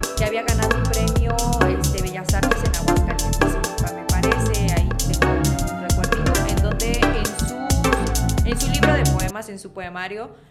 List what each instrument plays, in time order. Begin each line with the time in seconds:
Already playing: ambient pad D4 G4 E5, analog synth pad B4 E6
0.03 ambient pad C4, cross-stick, open hi-hat, cabasa
0.17 wobble bass A1, ambient pad G5, closed hi-hat, cabasa
0.26 cabasa
0.33 ambient pad A4
0.48 wobble bass A1, kick, open hi-hat, cabasa
0.62 synth stab C4 G4 A4, closed hi-hat, cabasa
0.71 cross-stick, cabasa
0.85 closed hi-hat
0.94 open hi-hat, cabasa
1.08 closed hi-hat, cabasa
1.16 wobble bass D#1, ambient pad D#3, kick, cabasa
1.30 cross-stick
1.39 ambient pad F#5, open hi-hat, cabasa
1.52 wobble bass C#2, closed hi-hat, cabasa
1.61 synth stab C#4 D#4 F#4, cross-stick, cabasa
1.84 open hi-hat, cabasa
1.98 wobble bass D#1, closed hi-hat, cabasa
2.06 ambient pad D4, analog synth pad A4 A5, cabasa
2.29 wobble bass D1, kick, open hi-hat, cabasa
2.43 synth stab C4 D4 F4, cross-stick, closed hi-hat, cabasa
2.51 cross-stick, cabasa
2.65 kick, closed hi-hat
2.74 open hi-hat, cabasa
2.88 synth stab C4 D4 F4, closed hi-hat, cabasa
2.96 wobble bass E1, ambient pad E4, kick, cabasa
3.10 cross-stick
3.19 ambient pad D5, open hi-hat, cabasa
3.29 ambient pad G5
3.33 wobble bass D1, closed hi-hat, cabasa
3.41 synth stab D4 E4 G4, cross-stick, cabasa
3.64 ambient pad C4, cross-stick, open hi-hat, cabasa
3.78 wobble bass A1, closed hi-hat, cabasa
3.87 cabasa
4.05 wobble bass A1, ambient pad A4, kick, open hi-hat, cabasa
4.23 synth stab C4 G4 A4, closed hi-hat, cabasa
4.32 cross-stick, cabasa
4.46 closed hi-hat
4.54 open hi-hat, cabasa
4.68 closed hi-hat, cabasa
4.77 wobble bass D#1, ambient pad C#4, analog synth pad D#4 F5, kick, cabasa
4.91 cross-stick
4.96 ambient pad F#3, open hi-hat, cabasa
5.13 wobble bass C#2, closed hi-hat, cabasa
5.22 synth stab C#4 D#4 F#4, cross-stick, cabasa
5.45 open hi-hat, cabasa
5.59 wobble bass D#1, closed hi-hat, cabasa
5.67 ambient pad C4, cabasa
5.89 wobble bass D1, ambient pad F4, kick, open hi-hat, cabasa
6.04 cross-stick, closed hi-hat, cabasa
6.09 ambient pad D5, cross-stick, cabasa
6.26 synth stab C4 D4 F4, kick, closed hi-hat
6.35 wobble bass F1, synth stab D4 E4 G4, open hi-hat, cabasa
6.49 wobble bass A1, closed hi-hat, cabasa
6.57 wobble bass E1, ambient pad D4, analog synth pad F#5, kick, cabasa
6.71 cross-stick
6.78 ambient pad G3 E5, open hi-hat, cabasa
6.94 wobble bass D1, closed hi-hat, cabasa
7.02 synth stab D4 E4 G4, cross-stick, cabasa
7.25 ambient pad C4, cross-stick, open hi-hat, cabasa
7.39 wobble bass A1, closed hi-hat, cabasa
7.48 cabasa
7.68 wobble bass A1, ambient pad A4, kick, open hi-hat, cabasa
7.84 synth stab C4 G4 A4, closed hi-hat, cabasa
7.93 cross-stick, cabasa
8.07 closed hi-hat
8.15 open hi-hat, cabasa
8.29 closed hi-hat, cabasa
8.38 wobble bass D#1, ambient pad D#4, kick, cabasa
8.52 cross-stick
8.59 ambient pad F#5, open hi-hat, cabasa
8.66 ambient pad C#5
8.74 wobble bass C#2, closed hi-hat, cabasa
8.83 synth stab C#4 D#4 F#4, cross-stick, cabasa
9.05 open hi-hat, cabasa
9.20 wobble bass D#1, closed hi-hat, cabasa